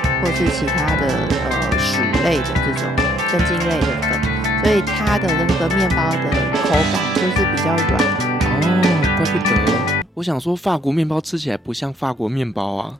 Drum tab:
CC |----------------|----------------|----------------|----------------|
HH |x-xxx-xxx-x-x-xx|x-x-x-xxx-x-x-xx|x-xxx-xxx-x-x-xx|x-x-x-xxx-x-----|
SD |----o-------o---|----o-------o---|----o-------o-o-|----o-------o-oo|
BD |o---o---o---o---|o---o---o---o---|o---o---o---o---|o---o---o---o---|

CC |x---------------|----------------|
HH |--x-x-x-x-x-x-x-|x-x-x-x-x-x-x-x-|
SD |----o-------o---|----o-------o---|
BD |o-----o----o----|o-----o----o----|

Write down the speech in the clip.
或是其他的呃薯类的这种根茎类的粉，所以它的那个面包的口感就是比较软。哦，怪不得。嗯我想说，法国面包吃起来不像法国面包啊。